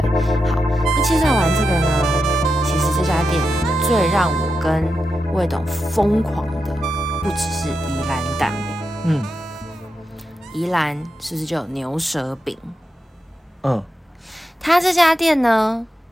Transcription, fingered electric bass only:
X:1
M:12/8
L:1/8
Q:3/8=50
K:Am
V:1 name="Fingered electric bass" clef=bass
A,,,3 C,,3 D,,3 _E,,3 | E,,3 D,,3 E,,3 ^G,,3 | A,,3 B,,3 C,3 B,,3 |]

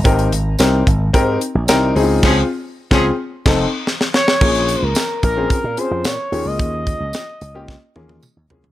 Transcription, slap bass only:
X:1
M:4/4
L:1/16
Q:1/4=110
K:Bbdor
V:1 name="Slap bass" clef=bass
A,,,2 A,,,2 C,,2 A,,,2 A,,2 z B,,, C,,2 D,,2 | D,,2 z3 D,,2 z2 F,,,2 z4 z | B,,,3 D,, z2 B,,,2 z B,, z F,, B,, z E,, D,, | E,,3 D,, z2 D,,3 z E,,2 z E,, C,, D,, |]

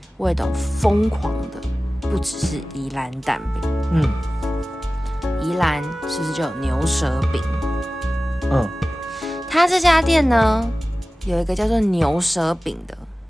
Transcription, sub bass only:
X:1
M:4/4
L:1/16
Q:1/4=75
K:C#m
V:1 name="Sub bass" clef=bass
z C,, C,,2 D,, C,, A,,, z B,,,2 C,, z4 z | z A,,, C,,2 B,,, A,,, G,,, z F,,,2 A,,, z4 z | z C,, C,,2 D,, C,, A,,, z B,,,2 C,, z4 z | z A,,, C,,2 B,,, A,,, G,,, z F,,,2 A,,, z4 z |]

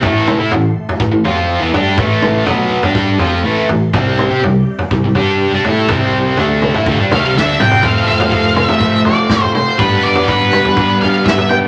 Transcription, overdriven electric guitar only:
X:1
M:4/4
L:1/16
Q:1/4=123
K:Am
V:1 name="Overdriven electric guitar" clef=bass
[A,,E,A,]3 [A,E] [A,,E,]2 z2 [A,,E,] [A,,E,] [F,CF]3 [E,B,] [G,DG]2 | [A,,E,A,]4 [B,,^F,B,]3 [G,DG]3 [=F,CF]2 [A,,E,A,]2 [A,,E,]2 | [C,G,C]3 [CG] [C,G,]2 z2 [C,G,] [C,G,] [G,DG]3 [G,D] [A,EA]2 | [C,G,C]4 [D,A,D]3 [A,E] [D,A,] [G,D] [D,A,] [C,G,] [D,A,D]2 [C,G,C]2 |
[F,A,CFA]16 | [G,B,DB]16 |]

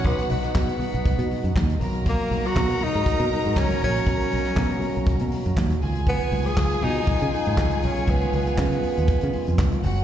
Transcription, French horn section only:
X:1
M:4/4
L:1/8
Q:1/4=120
K:Dbmix
V:1 name="French horn section"
[=B,,A,^D]6- [B,,A,D] [C,_D,_B,G]- | [C,D,B,G]8- | [C,D,B,G]6- [C,D,B,G] [E,CF]- | [E,CF]8- |
[E,CF]6- [E,CF] [G,B,G] |]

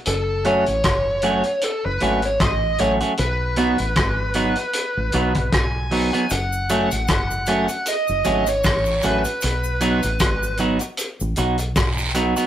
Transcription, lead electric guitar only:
X:1
M:4/4
L:1/16
Q:"Swing 16ths" 1/4=77
K:F#dor
V:1 name="Lead electric guitar"
A2 c6 A B2 c d2 c2 | B12 g4 | f4 f4 d3 c3 B2- | B6 z8 z2 |]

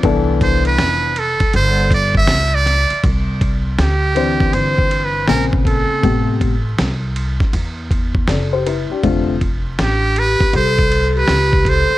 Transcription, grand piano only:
X:1
M:4/4
L:1/16
Q:"Swing 16ths" 1/4=80
K:C
V:1 name="Grand piano"
z16 | z16 | z12 [Ad] [Gc] [EB] [DG]- | [DG] z12 z3 |]
V:2 name="Grand piano"
[E,B,DA]6 z8 z2 | z6 [E,CDc]6 [_D,_B,C_a]4 | [C,A,B,G]2 z12 z2 | [D,A,CF]2 z12 z2 |]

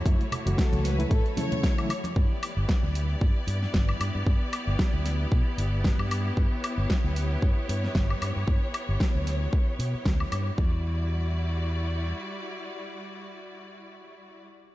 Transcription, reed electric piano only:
X:1
M:4/4
L:1/16
Q:"Swing 16ths" 1/4=114
K:Edor
V:1 name="Reed electric piano" clef=bass
[C,E,F,A,E] z2 [C,E,F,A,F]4 [C,E,F,A,E] z2 [C,E,F,A,E]3 [C,E,F,A,E] z2 | z16 | z16 | z16 |
z16 | z16 | z16 |]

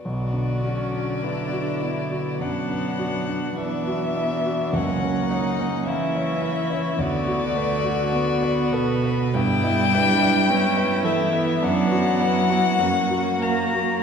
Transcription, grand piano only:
X:1
M:4/4
L:1/16
Q:1/4=52
K:Bm
V:1 name="Grand piano"
B,,, D F D B, F E F F,, D F D B, F E F | C,, C c C ^A, c B c D,, F B F B, B =A B | G,, E B E B, B A B F,, F B F F,, F ^A F |]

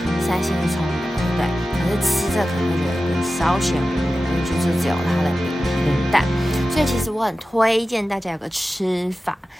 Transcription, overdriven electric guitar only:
X:1
M:4/4
L:1/16
Q:1/4=107
K:Fmix
V:1 name="Overdriven electric guitar"
[E,B,EG]2 [E,B,EG] [B,EG] [E,B,EG]2 [E,B,EG] [B,EG] [E,B,EG] [B,EG]2 [B,EG] [E,B,EG]2 [E,B,EG] [B,EG] | [F,,C,F,A,CF]2 [F,A,CF] [F,A,CF] [F,,C,F,A,CF]2 [F,A,CF] [F,A,CF] [F,A,CF] [F,A,CF]2 [F,A,CF] [F,,C,F,A,CF]2 [F,A,CF] [F,A,CF] | [F,,C,F,A,CF]2 [F,A,CF] [F,A,CF] [F,,C,F,A,CF]2 [F,A,CF] [F,A,CF] [F,A,CF] [F,A,CF]2 [F,A,CF] [F,,C,F,A,CF]2 [F,A,CF] [F,A,CF] | [F,,C,F,A,CF]2 z12 z2 |]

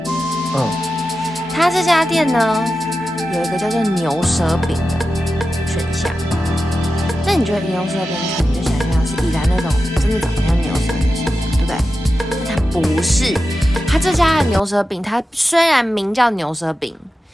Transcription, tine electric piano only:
X:1
M:4/4
L:1/16
Q:"Swing 16ths" 1/4=115
K:Am
V:1 name="Tine electric piano"
z16 | z16 | z16 | z12 e2 a2 |
z16 | z12 z A c e- | e z12 z3 |]
V:2 name="Tine electric piano"
[E,A,B,CG]16 | [E,A,B,CE]16 | [E,G,B,DG]16 | [E,G,B,DE]16 |
[E,A,B,CG]16 | [E,A,B,CD]16 | [E,G,B,DG]16 |]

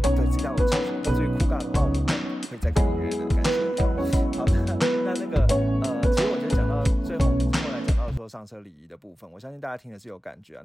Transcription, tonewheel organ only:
X:1
M:4/4
L:1/8
Q:"Swing 16ths" 1/4=88
K:Bmix
V:1 name="Tonewheel organ"
[F,B,CD]2 [F,B,CD]4- [F,B,CD] z | [F,G,B,E]3 [F,G,B,E] [F,G,B,E]4 | [E,A,B,C]2 [E,A,B,C]4- [E,A,B,C] z |]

